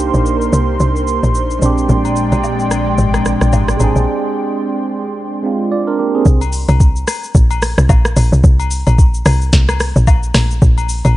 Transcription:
Already playing: log drum bass C2, tine electric piano A#3 D4 D#4 G4, analog synth pad A#4 C5 C6
0.14 log drum bass A#1, shaker
0.26 shaker
0.41 shaker
0.53 log drum bass C2, shaker
0.80 log drum bass C2, shaker
0.96 shaker
1.07 shaker
1.23 log drum bass A#1, shaker
1.35 shaker
1.51 shaker
1.59 log drum bass A#1, tine electric piano G#3 C4, analog synth pad G#3 D5 G5, shaker
1.63 tine electric piano D4 G4
1.78 shaker
1.89 analog synth bass A#1, log drum bass A#1, shaker
2.05 high agogo, shaker
2.16 shaker
2.32 log drum bass A#1, high agogo, shaker
2.44 low woodblock, shaker
2.60 shaker
2.71 cross-stick, high agogo, shaker
2.98 log drum bass G#1, shaker
3.14 cross-stick, high agogo, shaker
3.25 cross-stick, shaker
3.41 log drum bass A#1, cross-stick, shaker
3.53 log drum bass G#1, high agogo, low woodblock, shaker
3.68 cross-stick, shaker
3.77 log drum bass G#1, tine electric piano G#3 C4, high agogo, shaker
3.82 tine electric piano D4 G#4
3.96 log drum bass A#1, shaker
5.43 tine electric piano G#3 C4 D4 F4
5.72 tine electric piano F4 D5
5.87 tine electric piano D4 A#4
5.99 tine electric piano A#3 G4
6.15 tine electric piano C4 G#4
6.26 log drum bass C2, kick, shaker
6.41 high agogo, shaker
6.53 open hi-hat, shaker
6.69 log drum bass C2, high agogo, shaker
6.80 kick, shaker
6.96 shaker
7.07 cross-stick, open hi-hat, high agogo, shaker
7.23 shaker
7.35 log drum bass A#1, kick, shaker
7.51 high agogo, shaker
7.62 cross-stick, open hi-hat, shaker
7.78 log drum bass C2, cross-stick, shaker
7.89 log drum bass A#1, kick, high agogo, low woodblock, shaker
8.05 cross-stick, shaker
8.16 log drum bass A#1, open hi-hat, high agogo, shaker
8.32 log drum bass C2, shaker
8.44 log drum bass C2, kick, shaker
8.60 high agogo, shaker
8.71 open hi-hat, shaker
8.87 log drum bass A#1, high agogo, shaker
8.98 kick, shaker
9.14 shaker
9.26 log drum bass C2, cross-stick, open hi-hat, high agogo, shaker
9.42 shaker
9.53 log drum bass C2, kick, snare, shaker
9.69 cross-stick, high agogo, shaker
9.80 cross-stick, open hi-hat, shaker
9.96 log drum bass A#1, shaker
10.07 kick, high agogo, low woodblock, shaker
10.23 shaker
10.34 log drum bass A#1, cross-stick, snare, open hi-hat, high agogo, shaker
10.51 shaker
10.62 log drum bass A#1, kick, shaker
10.78 high agogo, shaker
10.89 open hi-hat, shaker
11.05 log drum bass A#1, high agogo, shaker

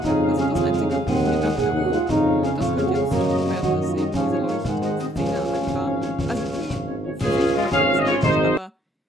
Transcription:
0.04 tuba F2, trombone section C#3, euphonium D#4, woodwind section G#4 F5, concert bass drum, snare
0.22 french horn section G#3 C#4 G#4, trumpet section F5
0.38 french horn section G#3 C#4 G#4, euphonium C#4, trumpet section F5, snare
0.55 tuba F2, euphonium F4, woodwind section G#4 F5, concert bass drum, snare
0.72 french horn section G#3 C#4 G#4, trumpet section F5, snare
0.81 euphonium D#4
0.90 french horn section G#3 C#4 G#4, euphonium C#4, trumpet section F5, snare
1.06 tuba D#2, trombone section D#3, euphonium C4, woodwind section G#4 F#5, concert bass drum, snare
1.24 french horn section G#3 D#4 G#4, trumpet section F#5
1.41 euphonium G#3, french horn section G#3 D#4 G#4, trumpet section F#5
1.58 tuba D#2, trombone section C3, euphonium G#4, woodwind section G#4 F#5, concert bass drum, snare
1.74 french horn section G#3 D#4 G#4, trumpet section F#5
1.84 euphonium F#4
1.91 french horn section G#3 D#4 G#4, euphonium F4, trumpet section F#5, snare
2.08 tuba F2, trombone section C#3, euphonium D#4, woodwind section C#5 F5, concert bass drum, snare
2.25 french horn section G#3 C#4 G#4, trumpet section F5
2.43 french horn section G#3 C#4 G#4, euphonium C#4, trumpet section F5, snare
2.60 tuba F2, euphonium F4, woodwind section C#5 F5, concert bass drum, snare
2.77 french horn section G#3 C#4 G#4, trumpet section F5, snare
2.86 euphonium F#4
2.93 french horn section G#3 C#4 G#4, euphonium G#4, trumpet section F5, snare
3.11 tuba F#2, euphonium A#3, woodwind section C#5 D#5, concert bass drum, snare, crash
3.28 french horn section A#3 C#4 F#4, trumpet section D#5
3.46 euphonium F#3, french horn section A#3 C#4 F#4, trumpet section D#5
3.63 tuba F#2, trombone section D#3, euphonium F#4, woodwind section C#5 D#5, concert bass drum, snare
3.80 french horn section A#3 C#4 F#4, trumpet section D#5
3.89 euphonium F4
3.96 french horn section A#3 C#4 F#4, euphonium D#4, trumpet section D#5, snare
4.13 tuba G#2, trombone section F3, euphonium C#4, woodwind section C#5 F5, concert bass drum, snare
4.30 french horn section G#3 C#4 F4, trumpet section C#5
4.40 euphonium C4
4.48 french horn section G#3 C#4 F4, euphonium A#3, trumpet section C#5, snare
4.64 tuba G#2, trombone section D#3, euphonium G#3, woodwind section C5 F#5, concert bass drum, snare
4.82 french horn section G#3 C4 F#4, trumpet section D#5, snare
4.99 french horn section G#3 C4 F#4, euphonium C4, trumpet section D#5, snare
5.16 tuba C#2, trombone section F3, euphonium C#4, woodwind section C#5 F5, concert bass drum, snare
5.34 french horn section G#3 C#4 F4, trumpet section C#5
5.50 french horn section G#3 C#4 F4, trumpet section C#5
5.67 tuba G#1, concert bass drum, snare
5.84 french horn section G#3 C#4 F4, trumpet section C#5
6.02 french horn section G#3 C#4 F4, trumpet section C#5, snare
6.19 tuba C#2, concert bass drum, snare
6.36 french horn section G#3 C#4 F4, trumpet section C#5
6.53 french horn section G#3 C#4 F4, trumpet section C#5
6.70 tuba G#1, concert bass drum, snare
6.87 french horn section G#3 C#4 F4, trumpet section C#5
7.04 french horn section G#3 C#4 F4, trumpet section C#5
7.20 tuba C#2, woodwind section C#4, trombone section F4, trumpet section G#4, concert bass drum, snare, crash
7.38 french horn section G#3 F4
7.55 french horn section G#3 F4, woodwind section G#3, trumpet section F4
7.71 tuba G#1, trombone section C#4, woodwind section G#4, trumpet section F5, concert bass drum, snare
7.89 french horn section G#3 F4
7.96 woodwind section F#4, trumpet section D#5
8.05 french horn section G#3 F4, woodwind section F4, trumpet section C#5, snare
8.23 tuba G#1, woodwind section D#4, trombone section D#4, trumpet section C5, concert bass drum, snare
8.40 french horn section F#3 G#3 D#4

